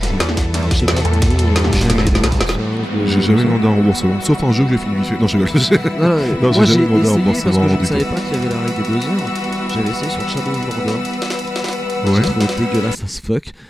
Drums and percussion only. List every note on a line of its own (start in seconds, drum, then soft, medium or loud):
0.03 snare medium
0.03 closed hi-hat medium
0.03 ride medium
0.20 snare loud
0.20 closed hi-hat loud
0.20 ride medium
0.29 snare medium
0.29 ride soft
0.37 kick medium
0.37 snare loud
0.37 closed hi-hat medium
0.37 ride medium
0.54 snare soft
0.54 closed hi-hat loud
0.54 ride medium
0.63 ride soft
0.71 kick loud
0.71 snare loud
0.71 closed hi-hat medium
0.71 ride medium
0.80 closed hi-hat soft
0.88 snare loud
0.88 closed hi-hat loud
0.88 ride medium
0.97 snare loud
0.97 closed hi-hat soft
0.97 ride medium
1.05 closed hi-hat medium
1.13 closed hi-hat soft
1.22 kick loud
1.22 snare loud
1.22 closed hi-hat loud
1.22 ride medium
1.30 closed hi-hat soft
1.39 closed hi-hat medium
1.39 ride medium
1.56 snare loud
1.56 closed hi-hat loud
1.56 ride medium
1.64 snare medium
1.73 kick medium
1.73 snare loud
1.73 closed hi-hat medium
1.73 ride medium
1.81 snare loud
1.81 ride medium
1.90 snare medium
1.90 closed hi-hat loud
1.90 ride medium
1.98 snare medium
2.07 kick loud
2.07 snare soft
2.07 closed hi-hat medium
2.07 ride medium
2.15 snare medium
2.15 closed hi-hat soft
2.15 ride medium
2.24 snare medium
2.24 closed hi-hat loud
2.24 ride medium
2.32 kick medium
2.32 snare soft
2.32 closed hi-hat soft
2.32 ride medium
2.41 snare loud
2.41 closed hi-hat medium
2.41 ride medium
2.49 snare medium
2.49 closed hi-hat soft
2.49 ride soft
8.00 ride medium
8.17 snare medium
8.17 ride medium
8.34 ride medium
8.42 ride soft
8.51 ride medium
8.68 ride medium
8.76 ride soft
8.85 ride medium
8.93 ride soft
9.02 ride medium
9.19 ride medium
9.27 ride soft
9.36 ride medium
9.44 ride soft
9.52 ride medium
9.69 ride medium
9.86 ride medium
10.03 ride medium
10.20 ride medium
10.29 ride soft
10.37 ride medium
10.46 ride soft
10.54 ride medium
10.63 ride soft
10.71 ride medium
10.88 snare medium
10.88 ride medium
11.05 ride medium
11.13 ride soft
11.22 snare loud
11.22 ride medium
11.30 snare loud
11.30 ride medium
11.39 ride medium
11.47 ride soft
11.56 snare loud
11.56 ride medium
11.64 snare medium
11.64 ride medium
11.69 snare medium
11.69 ride medium
11.73 ride medium
11.90 ride medium
12.07 snare soft
12.07 ride medium
12.24 snare loud
12.24 ride medium
12.41 snare loud
12.41 ride medium
12.49 snare loud
12.49 ride medium
12.58 ride medium
12.74 ride medium
12.91 ride medium